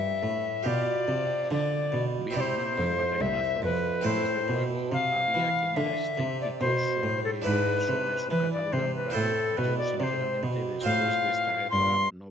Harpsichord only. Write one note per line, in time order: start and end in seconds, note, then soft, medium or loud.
0.00 0.19 G2 soft
0.00 0.60 C4 soft
0.00 0.60 G4 soft
0.23 0.61 A2 soft
0.63 1.04 B2 soft
0.63 2.30 F4 soft
0.63 2.31 G4 soft
1.07 1.46 C3 soft
1.51 1.89 D3 soft
1.92 2.31 B2 soft
2.30 3.99 C4 soft
2.30 4.00 E4 soft
2.30 4.01 G4 soft
2.35 2.74 C3 soft
2.78 3.16 F2 soft
3.21 3.59 C2 medium
3.62 4.01 F2 soft
4.01 7.40 C4 soft
4.01 7.41 E4 soft
4.01 7.41 A4 soft
4.05 4.45 A2 soft
4.48 4.88 B2 soft
4.92 5.30 C3 soft
5.34 5.73 E3 soft
5.77 6.15 D3 soft
6.18 6.57 C3 medium
6.61 6.99 B2 medium
7.03 7.42 A2 soft
7.42 7.84 G#2 soft
7.42 9.09 D4 soft
7.42 9.10 E4 soft
7.42 9.10 B4 soft
7.88 8.26 C3 soft
8.30 8.69 E3 medium
8.73 9.11 C3 soft
9.10 10.79 C4 soft
9.10 10.80 E4 soft
9.10 10.80 C5 soft
9.15 9.53 A2 soft
9.57 9.96 B2 medium
10.00 10.39 C3 medium
10.43 10.81 B2 medium
10.81 12.11 C4 soft
10.81 12.11 F4 soft
10.81 12.11 C5 soft
10.86 11.68 A2 soft
11.73 12.11 G2 medium